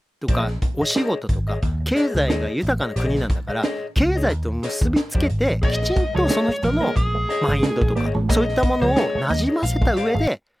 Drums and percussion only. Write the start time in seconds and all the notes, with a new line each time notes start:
0.28 kick, closed hi-hat
0.47 snare
0.62 kick, closed hi-hat
0.95 snare, closed hi-hat
1.29 kick, closed hi-hat
1.62 kick, closed hi-hat
1.96 snare, closed hi-hat
2.15 snare
2.30 snare, closed hi-hat
2.63 closed hi-hat
2.96 closed hi-hat
3.15 snare
3.30 kick, closed hi-hat
3.63 snare, closed hi-hat
3.96 kick, closed hi-hat
4.29 closed hi-hat
4.63 snare, closed hi-hat
4.81 kick
4.96 snare, closed hi-hat
5.15 kick
5.30 closed hi-hat
5.63 kick, crash
5.82 snare
5.96 kick, closed hi-hat
6.29 snare, closed hi-hat, high conga
6.63 closed hi-hat, muted conga, low conga
6.96 kick, closed hi-hat, muted conga
7.30 snare, closed hi-hat
7.63 snare, closed hi-hat, high conga
7.81 kick
7.97 closed hi-hat
8.15 high conga
8.30 kick, closed hi-hat
8.49 snare
8.63 kick, closed hi-hat, muted conga
8.96 snare, closed hi-hat, high conga
9.29 closed hi-hat, muted conga
9.63 closed hi-hat, muted conga
9.82 kick
9.97 snare, closed hi-hat